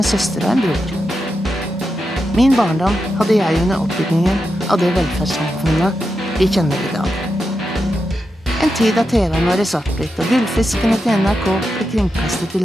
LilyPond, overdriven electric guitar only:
\new Staff \with { instrumentName = "Overdriven electric guitar" } { \clef bass \time 4/4 \key e \minor \tempo 4 = 171 <e g b>8 <e g>8 <e g>8 <e g b>8 <e g>8 <e g>8 <e g b>8 <e g>8 | <e g b>8 <e g>8 <e g>8 <e g b>8 <e g>8 <e g>8 <ais, eis ais>8 <ais, eis>8 | <e g b>8 <e g>8 <e g>8 <e g b>8 <e g>8 <e g>8 <e g b>8 <e g>8 | <e g b>8 <e g>8 <e g>8 <e g b>8 <b, fis b>8 <b, fis>8 <d a d'>8 <d a>8 |
<e g b>8 <e g>8 <e g>8 <e g b>8 <e g>8 <e g>8 <e g b>8 <e g>8 | <e g b>8 <e g>8 <e g>8 <e g b>8 <e g>8 <e g>8 r4 | <e, b, e>4 <b, fis b>8 <e, b,>8 r8 <ais, f ais>8 <e, b,>8 r8 | <e, b,>8 r8 <e, b, e>4 <e, b,>8 <g, d g>8 r8 <e, b, e>8 |
<e, b, e>4 <b, fis b>8 <e, b,>8 r8 <ais, f ais>8 <e, b,>8 r8 | }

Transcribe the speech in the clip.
en søster og en bror. Min barndom hadde jeg under oppbyggingen av det velferdssamfunnet vi kjenner i dag. En tid da TV-en var i svart-hvitt og Gullfiskene til NRK ble kringkastet i